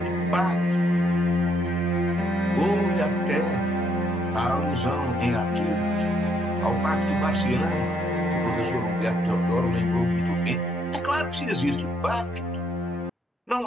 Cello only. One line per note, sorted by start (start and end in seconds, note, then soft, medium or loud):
0.01 1.63 F3 loud
1.64 2.20 F3 medium
2.18 3.25 G3 loud
3.26 4.07 G3 medium
5.49 6.55 G#3 loud
6.59 7.72 G3 loud
7.70 8.80 D#3 medium
8.79 12.06 F3 loud